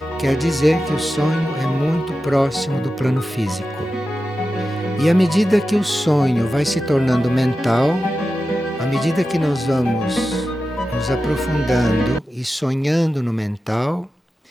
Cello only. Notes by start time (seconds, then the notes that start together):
0.27 C#4
0.72 F#3
0.88 F#3
1.18 F#3
1.64 F#3
2.10 C#4
2.55 F#3
2.70 F#3
3.01 F#3
3.46 F#3
3.92 B3
4.38 F#3
4.53 F#3
4.84 F#3
5.29 F#3
5.75 B3
6.20 F#3
6.36 G3
6.66 G3
7.12 G3
7.58 C#4
8.04 G3
8.18 G3
8.49 G3
8.95 G3
9.40 C#4
9.86 G3
10.00 F#3
10.16 B3
10.31 F#3
10.77 F#3
11.23 B3
11.69 F#3
11.84 F#3
11.99 B3
12.15 F#3